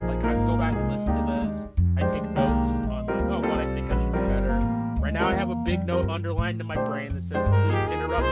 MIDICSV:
0, 0, Header, 1, 6, 480
1, 0, Start_track
1, 0, Tempo, 355450
1, 957, Time_signature, 3, 2, 24, 8
1, 11222, End_track
2, 0, Start_track
2, 0, Title_t, "Trumpet"
2, 0, Program_c, 0, 56
2, 10149, Note_on_c, 0, 70, 80
2, 10400, Note_off_c, 0, 70, 0
2, 10431, Note_on_c, 0, 67, 85
2, 10638, Note_on_c, 0, 68, 75
2, 10658, Note_off_c, 0, 67, 0
2, 10903, Note_off_c, 0, 68, 0
2, 10911, Note_on_c, 0, 70, 83
2, 11097, Note_on_c, 0, 72, 93
2, 11117, Note_off_c, 0, 70, 0
2, 11222, Note_off_c, 0, 72, 0
2, 11222, End_track
3, 0, Start_track
3, 0, Title_t, "Grand piano"
3, 0, Program_c, 1, 0
3, 0, Note_on_c, 1, 53, 80
3, 0, Note_on_c, 1, 58, 68
3, 0, Note_on_c, 1, 63, 71
3, 0, Note_on_c, 1, 68, 86
3, 271, Note_off_c, 1, 53, 0
3, 273, Note_off_c, 1, 58, 0
3, 277, Note_off_c, 1, 63, 0
3, 277, Note_off_c, 1, 68, 0
3, 309, Note_on_c, 1, 53, 76
3, 311, Note_on_c, 1, 58, 73
3, 316, Note_on_c, 1, 63, 75
3, 322, Note_on_c, 1, 70, 89
3, 926, Note_off_c, 1, 53, 0
3, 927, Note_off_c, 1, 58, 0
3, 929, Note_off_c, 1, 63, 0
3, 932, Note_off_c, 1, 70, 0
3, 970, Note_on_c, 1, 53, 67
3, 972, Note_on_c, 1, 58, 62
3, 979, Note_on_c, 1, 68, 80
3, 983, Note_on_c, 1, 63, 65
3, 1238, Note_off_c, 1, 53, 0
3, 1238, Note_off_c, 1, 58, 0
3, 1242, Note_off_c, 1, 68, 0
3, 1244, Note_off_c, 1, 63, 0
3, 1445, Note_on_c, 1, 63, 75
3, 1451, Note_on_c, 1, 56, 65
3, 1454, Note_on_c, 1, 62, 69
3, 1455, Note_on_c, 1, 67, 72
3, 2165, Note_off_c, 1, 63, 0
3, 2168, Note_off_c, 1, 56, 0
3, 2169, Note_off_c, 1, 62, 0
3, 2170, Note_off_c, 1, 67, 0
3, 2712, Note_on_c, 1, 56, 77
3, 2712, Note_on_c, 1, 62, 69
3, 2715, Note_on_c, 1, 67, 64
3, 2718, Note_on_c, 1, 72, 81
3, 3157, Note_off_c, 1, 56, 0
3, 3157, Note_off_c, 1, 62, 0
3, 3158, Note_off_c, 1, 67, 0
3, 3160, Note_off_c, 1, 72, 0
3, 3186, Note_on_c, 1, 51, 85
3, 3190, Note_on_c, 1, 62, 72
3, 3194, Note_on_c, 1, 56, 73
3, 3195, Note_on_c, 1, 67, 94
3, 3805, Note_off_c, 1, 51, 0
3, 3807, Note_off_c, 1, 62, 0
3, 3809, Note_off_c, 1, 56, 0
3, 3809, Note_off_c, 1, 67, 0
3, 4158, Note_on_c, 1, 55, 81
3, 4163, Note_on_c, 1, 70, 85
3, 4164, Note_on_c, 1, 60, 71
3, 4165, Note_on_c, 1, 65, 77
3, 4600, Note_off_c, 1, 55, 0
3, 4603, Note_off_c, 1, 60, 0
3, 4603, Note_off_c, 1, 65, 0
3, 4603, Note_off_c, 1, 70, 0
3, 4624, Note_on_c, 1, 55, 89
3, 4633, Note_on_c, 1, 60, 81
3, 4633, Note_on_c, 1, 65, 78
3, 4638, Note_on_c, 1, 69, 97
3, 5244, Note_off_c, 1, 55, 0
3, 5249, Note_off_c, 1, 60, 0
3, 5249, Note_off_c, 1, 65, 0
3, 5251, Note_off_c, 1, 69, 0
3, 5273, Note_on_c, 1, 56, 67
3, 5275, Note_on_c, 1, 61, 67
3, 5276, Note_on_c, 1, 66, 67
3, 5278, Note_on_c, 1, 71, 77
3, 5550, Note_off_c, 1, 56, 0
3, 5551, Note_off_c, 1, 61, 0
3, 5551, Note_off_c, 1, 66, 0
3, 5552, Note_off_c, 1, 71, 0
3, 5581, Note_on_c, 1, 55, 77
3, 5583, Note_on_c, 1, 65, 74
3, 5584, Note_on_c, 1, 60, 72
3, 5585, Note_on_c, 1, 70, 85
3, 6612, Note_off_c, 1, 55, 0
3, 6613, Note_off_c, 1, 65, 0
3, 6614, Note_off_c, 1, 60, 0
3, 6615, Note_off_c, 1, 70, 0
3, 7021, Note_on_c, 1, 55, 81
3, 7022, Note_on_c, 1, 60, 76
3, 7023, Note_on_c, 1, 65, 89
3, 7030, Note_on_c, 1, 70, 96
3, 7180, Note_off_c, 1, 55, 0
3, 7181, Note_off_c, 1, 60, 0
3, 7181, Note_off_c, 1, 65, 0
3, 7185, Note_off_c, 1, 70, 0
3, 7988, Note_on_c, 1, 55, 55
3, 7993, Note_on_c, 1, 65, 58
3, 7995, Note_on_c, 1, 60, 62
3, 7996, Note_on_c, 1, 70, 70
3, 8143, Note_off_c, 1, 55, 0
3, 8146, Note_off_c, 1, 65, 0
3, 8147, Note_off_c, 1, 60, 0
3, 8148, Note_off_c, 1, 70, 0
3, 9115, Note_on_c, 1, 57, 64
3, 9122, Note_on_c, 1, 67, 66
3, 9126, Note_on_c, 1, 62, 69
3, 9128, Note_on_c, 1, 72, 78
3, 9391, Note_off_c, 1, 57, 0
3, 9394, Note_off_c, 1, 67, 0
3, 9396, Note_off_c, 1, 62, 0
3, 9397, Note_off_c, 1, 72, 0
3, 9909, Note_on_c, 1, 56, 77
3, 9914, Note_on_c, 1, 62, 75
3, 9920, Note_on_c, 1, 67, 71
3, 9920, Note_on_c, 1, 72, 93
3, 10356, Note_off_c, 1, 56, 0
3, 10358, Note_off_c, 1, 62, 0
3, 10361, Note_off_c, 1, 67, 0
3, 10361, Note_off_c, 1, 72, 0
3, 10381, Note_on_c, 1, 53, 82
3, 10385, Note_on_c, 1, 58, 77
3, 10390, Note_on_c, 1, 63, 76
3, 10392, Note_on_c, 1, 68, 93
3, 11003, Note_off_c, 1, 53, 0
3, 11004, Note_off_c, 1, 58, 0
3, 11007, Note_off_c, 1, 63, 0
3, 11008, Note_off_c, 1, 68, 0
3, 11037, Note_on_c, 1, 53, 72
3, 11044, Note_on_c, 1, 58, 65
3, 11048, Note_on_c, 1, 63, 66
3, 11055, Note_on_c, 1, 68, 82
3, 11222, Note_off_c, 1, 53, 0
3, 11222, Note_off_c, 1, 58, 0
3, 11222, Note_off_c, 1, 63, 0
3, 11222, Note_off_c, 1, 68, 0
3, 11222, End_track
4, 0, Start_track
4, 0, Title_t, "Bass clarinet"
4, 0, Program_c, 2, 71
4, 0, Note_on_c, 2, 53, 77
4, 276, Note_off_c, 2, 53, 0
4, 311, Note_on_c, 2, 58, 106
4, 995, Note_on_c, 2, 56, 99
4, 1015, Note_off_c, 2, 58, 0
4, 1475, Note_on_c, 2, 58, 111
4, 1495, Note_off_c, 2, 56, 0
4, 1951, Note_on_c, 2, 56, 95
4, 1971, Note_off_c, 2, 58, 0
4, 2239, Note_off_c, 2, 56, 0
4, 2731, Note_on_c, 2, 53, 77
4, 3164, Note_off_c, 2, 53, 0
4, 3186, Note_on_c, 2, 58, 108
4, 3872, Note_on_c, 2, 56, 88
4, 3893, Note_off_c, 2, 58, 0
4, 4350, Note_on_c, 2, 58, 98
4, 4370, Note_off_c, 2, 56, 0
4, 4852, Note_on_c, 2, 55, 87
4, 4872, Note_off_c, 2, 58, 0
4, 5130, Note_off_c, 2, 55, 0
4, 5597, Note_on_c, 2, 55, 115
4, 6037, Note_off_c, 2, 55, 0
4, 6057, Note_on_c, 2, 58, 100
4, 6738, Note_on_c, 2, 56, 90
4, 6758, Note_off_c, 2, 58, 0
4, 7236, Note_on_c, 2, 58, 106
4, 7256, Note_off_c, 2, 56, 0
4, 7685, Note_off_c, 2, 58, 0
4, 7693, Note_on_c, 2, 55, 91
4, 7871, Note_off_c, 2, 55, 0
4, 11222, End_track
5, 0, Start_track
5, 0, Title_t, "Upright bass"
5, 0, Program_c, 3, 32
5, 0, Note_on_c, 3, 34, 100
5, 457, Note_off_c, 3, 34, 0
5, 465, Note_on_c, 3, 32, 90
5, 937, Note_off_c, 3, 32, 0
5, 951, Note_on_c, 3, 36, 97
5, 1237, Note_off_c, 3, 36, 0
5, 1432, Note_on_c, 3, 38, 91
5, 1900, Note_off_c, 3, 38, 0
5, 1908, Note_on_c, 3, 39, 90
5, 2195, Note_off_c, 3, 39, 0
5, 2393, Note_on_c, 3, 41, 92
5, 2861, Note_off_c, 3, 41, 0
5, 2872, Note_on_c, 3, 38, 94
5, 3333, Note_off_c, 3, 38, 0
5, 3341, Note_on_c, 3, 36, 78
5, 3815, Note_off_c, 3, 36, 0
5, 3824, Note_on_c, 3, 34, 86
5, 4297, Note_off_c, 3, 34, 0
5, 4307, Note_on_c, 3, 38, 91
5, 4775, Note_off_c, 3, 38, 0
5, 4783, Note_on_c, 3, 36, 86
5, 5256, Note_off_c, 3, 36, 0
5, 5267, Note_on_c, 3, 34, 93
5, 5738, Note_off_c, 3, 34, 0
5, 5745, Note_on_c, 3, 31, 94
5, 6217, Note_off_c, 3, 31, 0
5, 6225, Note_on_c, 3, 33, 101
5, 6692, Note_off_c, 3, 33, 0
5, 6700, Note_on_c, 3, 38, 93
5, 7171, Note_off_c, 3, 38, 0
5, 7179, Note_on_c, 3, 40, 92
5, 7654, Note_off_c, 3, 40, 0
5, 7660, Note_on_c, 3, 41, 91
5, 8129, Note_off_c, 3, 41, 0
5, 8138, Note_on_c, 3, 43, 94
5, 8607, Note_off_c, 3, 43, 0
5, 8615, Note_on_c, 3, 45, 99
5, 9092, Note_off_c, 3, 45, 0
5, 9103, Note_on_c, 3, 46, 93
5, 9576, Note_off_c, 3, 46, 0
5, 9586, Note_on_c, 3, 41, 89
5, 10058, Note_off_c, 3, 41, 0
5, 10072, Note_on_c, 3, 43, 95
5, 10541, Note_off_c, 3, 43, 0
5, 10548, Note_on_c, 3, 39, 84
5, 11019, Note_off_c, 3, 39, 0
5, 11024, Note_on_c, 3, 36, 84
5, 11222, Note_off_c, 3, 36, 0
5, 11222, End_track
6, 0, Start_track
6, 0, Title_t, "Muted upright bass strokes"
6, 1256, Note_on_c, 9, 29, 40
6, 1391, Note_off_c, 9, 29, 0
6, 2222, Note_on_c, 9, 29, 38
6, 2357, Note_off_c, 9, 29, 0
6, 11222, End_track
0, 0, End_of_file